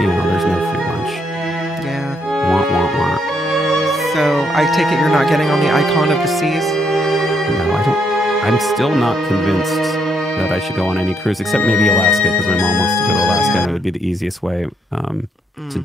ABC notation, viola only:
X:1
M:6/8
L:1/16
Q:3/8=54
K:Elyd
V:1 name="Viola"
E,6 E,6 | [K:G#m] C6 D,6 | E,6 =F,6 | D,6 G,6 |
D,8- D,3 z | G B G B G B G B G B G B |]